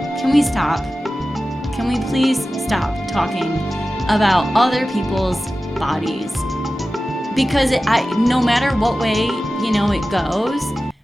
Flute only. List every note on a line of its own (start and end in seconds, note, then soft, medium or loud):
0.00 1.08 F5 loud
1.06 1.37 B5 loud
1.36 1.67 A5 medium
1.66 2.26 G5 medium
2.54 3.72 F5 loud
3.70 6.06 A5 loud
6.36 6.77 C6 loud
6.80 6.86 B5 medium
6.94 7.35 A5 loud
7.38 7.84 G5 medium
7.83 8.44 B5 loud
8.42 10.47 C6 loud
10.48 10.75 B5 loud
10.78 10.91 A5 medium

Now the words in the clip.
Can we stop? Can we please stop talking about other people's bodies? Because it, I no matter what way, you know, it goes,